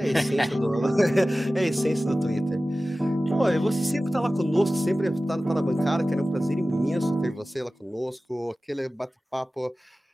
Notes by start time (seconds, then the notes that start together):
Already playing: D3 A3 B3 G4
0.53 D3 A3 B3 G4
0.82 D3 A3 B3 G4
1.44 D3 A3 B3 G4
1.76 D3 A3 B3 G4
2.06 D3 G3 B3 E4
2.99 D3 G3 B3 E4
3.30 D3 G3 B3 E4
4.22 D3 G3 B3 E4
4.54 D3 G3 B3 E4
5.45 D3 G3 B3 E4
5.77 D3 G3 B3 E4
6.39 D3 G3 B3 E4
6.71 D3 G3 B3 E4
7.02 D3 G3 B3 E4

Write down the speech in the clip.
a essência do, é a essência do Twitter. Pô, e você sempre tá lá conosco, sempre tá, tá na bancada, que é um prazer imenso ter você lá conosco, aquele bate-papo,